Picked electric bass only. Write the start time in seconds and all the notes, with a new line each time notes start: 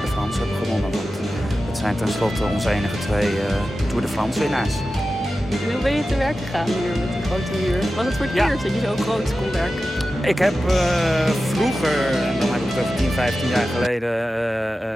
0.07 F1
0.35 G1
0.63 G1
0.91 G1
1.20 G1
1.51 A#1
1.77 A#1
2.07 A#1
2.36 E1
2.66 F1
2.93 F1
3.22 F1
3.50 F1
3.80 C2
4.07 C2
4.36 C2
4.65 F#1
4.94 G1
5.21 G1
5.50 G1
5.81 A1
6.09 A#1
6.38 A#1
6.67 A#1
6.95 A#1
7.24 F1
7.52 F1
7.81 F1
8.10 D2
8.39 C2
8.66 C2
8.95 C2
9.26 C#2
9.54 D2
9.82 D2
10.10 D2
10.38 B1
10.69 C2
11.25 C2
11.54 C2
11.83 C2
12.12 C2
12.41 C2
12.69 C2
12.99 F1
13.27 F1
13.56 F1
13.83 F1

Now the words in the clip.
de France hebben gewonnen. Want het zijn tenslotte onze enige twee Tour de France winnaars. En hoe ben je te werk gegaan hier met die grote muur? Was het voor het Ja. eerst dat je zo groot kon werken? Ik heb eh, vroeger, en dan heb ik het over 10, 15 jaar geleden, eh,